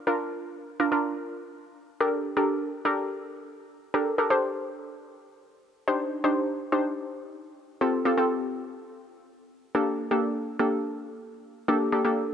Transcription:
0.07 0.61 D4 medium
0.07 0.61 F4 medium
0.07 0.61 A#4 loud
0.80 0.89 D4 medium
0.80 0.89 F4 medium
0.80 0.89 A#4 medium
0.92 1.64 D4 medium
0.92 1.64 F4 medium
0.92 1.64 A#4 medium
2.00 2.28 D4 medium
2.00 2.28 G4 medium
2.00 2.28 A4 medium
2.00 2.28 A#4 loud
2.37 2.73 D4 medium
2.37 2.73 G4 medium
2.37 2.73 A4 medium
2.37 2.73 A#4 loud
2.85 3.58 D4 medium
2.85 3.58 G4 medium
2.85 3.58 A4 medium
2.85 3.58 A#4 loud
3.94 4.12 D4 medium
3.94 4.12 G4 medium
3.94 4.12 A4 medium
3.94 4.12 A#4 loud
4.18 4.27 D4 medium
4.18 4.27 G4 medium
4.18 4.27 A4 medium
4.18 4.27 A#4 loud
4.30 5.03 D4 medium
4.30 5.03 G4 medium
4.30 5.03 A4 medium
4.30 5.03 C5 loud
5.88 6.15 D4 medium
5.88 6.15 D#4 medium
5.88 6.15 G4 medium
5.88 6.15 C5 loud
6.24 6.60 D4 medium
6.24 6.60 D#4 medium
6.24 6.60 G4 medium
6.24 6.60 C5 loud
6.72 7.45 D4 medium
6.72 7.45 D#4 medium
6.72 7.45 G4 medium
6.72 7.45 C5 loud
7.81 7.99 C4 medium
7.81 7.99 F4 medium
7.81 7.99 G4 medium
7.81 7.99 A4 loud
8.05 8.14 C4 medium
8.05 8.15 F4 medium
8.05 8.14 G4 medium
8.05 8.15 A4 loud
8.18 8.90 C4 medium
8.18 8.90 F4 medium
8.18 8.90 G4 medium
8.18 8.90 A4 loud
9.75 10.02 A#3 medium
9.75 10.02 D4 medium
9.75 10.02 G4 medium
9.75 10.02 A4 medium
10.11 10.47 A#3 medium
10.11 10.47 D4 medium
10.11 10.47 G4 medium
10.11 10.47 A4 loud
10.59 11.32 A#3 medium
10.59 11.32 D4 medium
10.59 11.32 G4 medium
10.59 11.32 A4 loud
11.68 11.86 A#3 medium
11.68 11.87 D4 medium
11.68 11.87 G4 medium
11.68 11.87 A4 loud
11.92 12.02 A#3 medium
11.92 12.02 D4 medium
11.92 12.02 G4 medium
11.92 12.02 A4 loud
12.05 12.34 A#3 medium
12.05 12.34 D4 medium
12.05 12.34 G4 medium
12.05 12.34 A4 loud

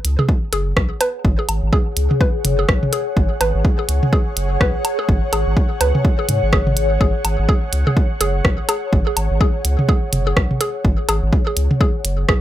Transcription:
0.00 12.41 G#4 medium
0.00 12.41 C#5 loud
0.00 12.41 F#5 medium
0.05 0.16 C#2 loud
0.05 closed hi-hat medium
0.19 0.25 G#4 medium
0.19 mid tom medium
0.29 kick loud
0.53 0.73 F#1 medium
0.53 0.58 G#4 loud
0.53 closed hi-hat medium
0.77 0.88 B1 medium
0.77 kick loud
0.77 cross-stick loud
1.01 1.09 B4 medium
1.01 closed hi-hat medium
1.01 low woodblock medium
1.25 1.36 G#1 loud
1.25 kick loud
1.39 1.45 G#4 medium
1.49 1.60 G#1 medium
1.49 closed hi-hat medium
1.49 low woodblock medium
1.63 1.71 G#1 loud
1.73 1.78 G#4 loud
1.73 kick loud
1.97 2.08 C#2 medium
1.97 closed hi-hat medium
2.11 mid tom loud
2.21 2.29 B4 loud
2.21 kick loud
2.45 2.65 F#1 medium
2.45 closed hi-hat medium
2.45 mid tom loud
2.59 2.65 G#4 medium
2.69 2.80 B1 loud
2.69 kick loud
2.69 cross-stick loud
2.83 mid tom loud
2.93 2.98 G#4 loud
2.93 closed hi-hat medium
3.17 3.28 G#1 loud
3.17 kick loud
3.41 3.52 G#1 medium
3.41 3.49 B4 loud
3.41 closed hi-hat loud
3.41 low woodblock medium
3.55 3.63 G#1 loud
3.65 kick loud
3.79 3.85 G#4 medium
3.89 4.00 C#2 medium
3.89 closed hi-hat loud
4.03 mid tom medium
4.13 4.18 G#4 loud
4.13 kick loud
4.37 4.57 F#1 medium
4.37 closed hi-hat medium
4.61 4.72 B1 loud
4.61 4.69 B4 loud
4.61 kick loud
4.61 cross-stick loud
4.85 closed hi-hat medium
4.85 low woodblock medium
4.99 5.05 G#4 medium
5.09 5.20 G#1 loud
5.09 kick loud
5.33 5.44 G#1 medium
5.33 5.38 G#4 loud
5.33 closed hi-hat medium
5.33 low woodblock medium
5.47 5.55 G#1 loud
5.57 kick loud
5.81 5.92 C#2 medium
5.81 5.89 B4 loud
5.81 closed hi-hat medium
5.81 low woodblock medium
5.95 mid tom medium
6.05 kick loud
6.19 6.25 G#4 medium
6.29 6.40 G#2 loud
6.29 closed hi-hat medium
6.29 mid tom medium
6.43 6.98 G#1 medium
6.53 6.58 G#4 loud
6.53 kick loud
6.53 cross-stick loud
6.67 mid tom medium
6.77 closed hi-hat medium
7.01 7.12 G#1 loud
7.01 7.06 G#4 loud
7.01 kick loud
7.25 7.36 G#1 medium
7.25 closed hi-hat medium
7.25 low woodblock medium
7.39 7.47 G#1 loud
7.49 7.54 G#4 loud
7.49 kick loud
7.73 7.84 C#2 loud
7.73 closed hi-hat medium
7.87 7.93 G#4 medium
7.87 mid tom medium
7.97 kick loud
8.21 8.41 F#1 medium
8.21 8.26 G#4 loud
8.21 closed hi-hat medium
8.45 8.56 B1 loud
8.45 kick loud
8.45 cross-stick loud
8.69 8.74 G#4 loud
8.69 closed hi-hat medium
8.69 low woodblock medium
8.93 9.04 G#1 loud
8.93 kick loud
9.07 9.13 G#4 medium
9.17 9.28 G#1 medium
9.17 closed hi-hat medium
9.17 low woodblock medium
9.31 9.39 G#1 loud
9.41 9.46 G#4 loud
9.41 kick loud
9.65 9.76 C#2 loud
9.65 closed hi-hat medium
9.79 mid tom medium
9.89 9.94 G#4 loud
9.89 kick loud
10.13 10.33 F#1 medium
10.13 closed hi-hat medium
10.13 mid tom medium
10.27 10.33 G#4 medium
10.37 10.48 B1 loud
10.37 kick loud
10.37 cross-stick loud
10.51 mid tom medium
10.61 10.66 G#4 loud
10.61 closed hi-hat medium
10.85 10.96 G#1 medium
10.85 kick loud
11.09 11.20 G#1 medium
11.09 11.14 G#4 loud
11.09 closed hi-hat medium
11.09 low woodblock medium
11.23 11.31 G#1 loud
11.33 kick loud
11.47 11.53 G#4 medium
11.57 11.68 C#2 medium
11.57 closed hi-hat medium
11.71 mid tom medium
11.81 11.86 G#4 loud
11.81 kick loud
12.05 12.25 F#1 medium
12.05 closed hi-hat medium
12.29 12.40 B1 loud
12.29 12.34 G#4 loud
12.29 kick loud
12.29 cross-stick loud

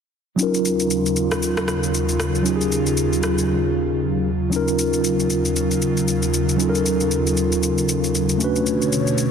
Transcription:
0.36 4.49 D#2 medium
0.36 4.49 C#3 medium
0.36 2.40 F#3 medium
0.36 4.49 F#3 medium
0.36 2.41 C#4 medium
0.36 2.42 D#4 medium
0.36 4.49 F4 medium
0.36 shaker medium
0.41 2.43 F4 medium
0.41 2.44 A#4 medium
0.54 shaker soft
0.65 shaker medium
0.80 shaker soft
0.91 shaker medium
1.06 shaker soft
1.16 shaker medium
1.32 cross-stick medium
1.32 shaker medium
1.43 shaker medium
1.57 cross-stick loud
1.57 shaker soft
1.68 cross-stick medium
1.68 shaker medium
1.83 shaker soft
1.94 shaker medium
2.09 shaker medium
2.20 cross-stick loud
2.20 shaker loud
2.35 shaker soft
2.43 4.22 F#3 medium
2.43 4.23 C#4 medium
2.43 4.23 D#4 medium
2.43 shaker medium
2.48 4.24 F4 medium
2.48 2.55 G4 medium
2.56 4.28 G#4 medium
2.61 shaker soft
2.72 shaker medium
2.87 shaker soft
2.97 shaker medium
3.13 shaker soft
3.23 cross-stick medium
3.23 shaker medium
3.38 shaker medium
4.50 8.37 D#2 medium
4.50 8.37 C#3 medium
4.50 6.54 F#3 medium
4.50 8.37 F#3 medium
4.50 6.55 C#4 medium
4.50 6.56 D#4 medium
4.50 8.37 F4 medium
4.50 shaker medium
4.55 6.57 F4 medium
4.55 6.57 A#4 medium
4.68 shaker soft
4.79 shaker medium
4.93 shaker medium
5.04 shaker medium
5.20 shaker soft
5.30 shaker medium
5.45 shaker medium
5.56 shaker medium
5.71 shaker medium
5.82 shaker medium
5.97 shaker soft
6.08 shaker medium
6.23 shaker medium
6.34 shaker loud
6.49 shaker soft
6.57 8.36 F#3 medium
6.57 8.36 C#4 medium
6.57 8.37 D#4 medium
6.57 shaker medium
6.62 8.38 F4 medium
6.62 6.69 A4 medium
6.69 8.42 A#4 medium
6.75 shaker soft
6.86 shaker medium
7.01 shaker soft
7.11 shaker medium
7.27 shaker soft
7.37 shaker medium
7.52 shaker medium
7.63 shaker medium
7.78 shaker soft
7.89 shaker medium
8.04 shaker soft
8.15 shaker medium
8.29 shaker medium
8.38 9.30 B2 medium
8.38 9.30 D3 medium
8.38 9.30 A3 medium
8.38 9.30 C#4 medium
8.38 9.30 D4 medium
8.38 9.30 C#5 medium
8.38 shaker loud
8.43 9.30 F#4 medium
8.43 9.30 B4 medium
8.56 shaker soft
8.67 shaker medium
8.82 shaker soft
8.93 shaker medium
9.07 shaker soft
9.18 shaker medium

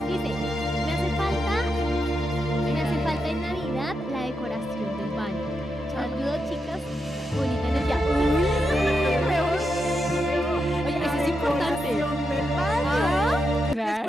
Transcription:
0.00 3.59 D2 soft
0.00 0.21 D3 medium
0.00 3.61 F4 soft
0.00 3.63 F4 soft
0.00 3.58 A#4 soft
0.00 3.59 A#4 soft
0.00 3.58 D5 soft
0.00 1.28 F5 medium
0.39 0.67 D3 soft
0.84 1.12 D3 soft
1.30 1.59 D3 soft
1.30 1.77 G5 medium
1.78 2.06 D3 soft
1.78 2.70 F5 soft
2.24 2.52 D4 soft
2.70 2.98 D3 soft
2.70 3.63 E5 soft
3.17 3.45 D3 soft
3.62 7.08 D2 soft
3.62 3.91 D3 soft
3.62 7.12 E4 soft
3.62 7.32 C5 soft
3.62 7.12 C5 soft
3.62 7.27 D5 soft
3.62 6.35 D5 soft
3.62 7.32 E5 soft
3.62 cymbal swell soft
4.09 4.37 D3 soft
4.56 4.83 D3 soft
5.00 5.28 D3 soft
5.46 5.74 D3 soft
5.92 6.20 D4 soft
6.39 6.67 D3 soft
6.85 7.13 D3 soft
7.31 10.97 D2 soft
7.31 7.59 D3 soft
7.31 8.66 A4 medium
7.31 10.97 C5 soft
7.31 10.98 C5 soft
7.31 10.98 D5 medium
7.31 10.97 F5 soft
7.31 10.98 F5 soft
7.31 10.97 A5 soft
7.31 sub drop soft
7.78 8.06 D3 soft
8.24 8.51 D3 soft
8.70 8.98 D3 soft
8.70 9.17 G4 soft
9.17 9.45 D3 soft
9.17 11.01 F4 soft
9.62 9.90 D4 soft
10.08 10.36 D3 soft
10.54 10.82 D3 soft
11.00 13.73 D2 soft
11.00 11.28 D3 soft
11.00 11.48 E4 soft
11.00 13.73 A#4 soft
11.00 13.73 D5 soft
11.00 13.73 F5 soft
11.00 13.73 G5 soft
11.00 13.73 A#5 soft
11.47 11.75 D3 soft
11.47 13.73 D4 soft
11.93 12.21 D3 soft
12.38 12.66 D3 soft
12.85 13.13 D3 soft
13.31 13.59 D4 soft

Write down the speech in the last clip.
Dice, me hace falta, En me hace falta en Navidad la decoración del baño. Saludos, chicas. Bonita energía. Uy, mejor dicho. Oye, la eso es importante. decoración del baño. Ah, Claro.